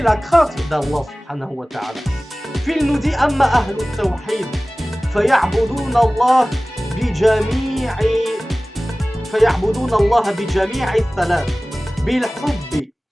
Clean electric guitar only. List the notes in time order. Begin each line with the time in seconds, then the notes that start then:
0.07 A3 C#4 G#4
0.46 A3 C#4 F#4
0.96 muted clean electric guitar stroke
1.06 A3 C#4 G#4
1.32 muted clean electric guitar stroke
2.06 D4 F#4 A4 B4
2.31 D4 F#4 A4 B4
2.80 muted clean electric guitar stroke
3.05 D4 F#4 A4 B4
3.30 muted clean electric guitar stroke
3.43 D4 F#4 A4 B4
3.79 D4 E4 A4 B4
4.28 D4 E4 A4 B4
4.78 muted clean electric guitar stroke
5.03 D4 E4 A4 C#5
5.28 muted clean electric guitar stroke
5.42 D4 E4 A4 D5
5.77 D4 F#4 A4 B4
6.27 D4 F#4 A4 B4
6.77 muted clean electric guitar stroke
7.01 D4 F#4 A4 B4
7.26 muted clean electric guitar stroke
7.40 D4 F#4 A4 C#5
7.76 muted clean electric guitar stroke
8.01 E4 G#4 A4 C#5
8.25 E4 G#4 A4 C#5
8.75 muted clean electric guitar stroke
8.99 E4 G#4 A4 C#5
9.24 muted clean electric guitar stroke
9.38 E4 G#4 A4 C#5
9.74 muted clean electric guitar stroke
9.99 F#4 A4 B4 D5
10.24 F#4 A4 B4 D5
10.74 muted clean electric guitar stroke
10.98 F#4 A4 B4 C#5
11.23 muted clean electric guitar stroke
11.36 F#4 A4 B4 D5
11.72 E4 A4 B4 D5
12.22 E4 A4 B4 E5
12.72 muted clean electric guitar stroke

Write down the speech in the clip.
la crainte d'Allah subhanahu wa ta'ala. Puis il nous dit, Amma ahlu tawhid, فيعبدون الله بجميع فيعبدون الله بجميع الثلاث بالحب